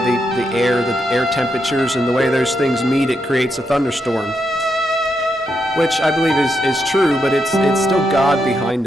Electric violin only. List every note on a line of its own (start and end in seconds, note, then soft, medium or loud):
0.00 0.33 A5 medium
0.32 0.53 G5 medium
0.51 1.80 F5 medium
1.79 2.20 E5 medium
2.20 3.39 F5 medium
3.86 5.48 E5 loud
5.46 7.12 G5 loud
7.11 7.94 E5 medium
7.93 8.71 D5 medium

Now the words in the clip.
the, the air, the air temperatures, and the way those things meet, it creates a thunderstorm, which I believe is, is true, but it's it's still God behind